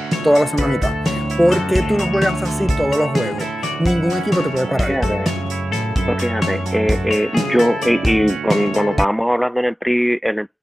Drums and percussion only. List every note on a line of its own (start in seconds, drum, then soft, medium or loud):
0.11 snare loud
0.11 closed hi-hat loud
0.35 closed hi-hat medium
0.57 kick loud
0.57 closed hi-hat loud
0.82 kick medium
0.82 closed hi-hat medium
1.06 snare loud
1.06 closed hi-hat loud
1.30 closed hi-hat medium
1.52 snare soft
1.52 closed hi-hat medium
1.76 kick loud
1.76 closed hi-hat medium
1.99 closed hi-hat medium
2.22 snare loud
2.22 closed hi-hat medium
2.45 snare soft
2.45 closed hi-hat medium
2.69 kick loud
2.69 closed hi-hat medium
2.92 closed hi-hat medium
3.15 snare loud
3.15 closed hi-hat loud
3.40 snare soft
3.40 closed hi-hat medium
3.63 snare soft
3.63 closed hi-hat medium
3.86 kick loud
3.86 closed hi-hat loud
4.10 snare soft
4.10 closed hi-hat medium
4.32 snare loud
4.32 closed hi-hat loud
4.56 closed hi-hat medium
4.79 kick loud
4.79 snare soft
4.79 closed hi-hat loud
5.03 kick medium
5.03 closed hi-hat medium
5.26 snare loud
5.26 closed hi-hat loud
5.50 closed hi-hat medium
5.73 snare soft
5.73 closed hi-hat medium
5.96 kick loud
5.96 closed hi-hat medium
6.19 closed hi-hat medium
6.42 snare loud
6.42 closed hi-hat medium
6.66 closed hi-hat medium
6.89 kick loud
6.89 closed hi-hat medium
7.12 closed hi-hat medium
7.37 snare loud
7.37 closed hi-hat loud
7.59 snare soft
7.59 closed hi-hat medium
7.82 closed hi-hat medium
8.05 kick loud
8.05 closed hi-hat medium
8.28 closed hi-hat medium
8.50 snare loud
8.50 closed hi-hat loud
8.74 closed hi-hat medium
8.98 kick loud
8.98 closed hi-hat loud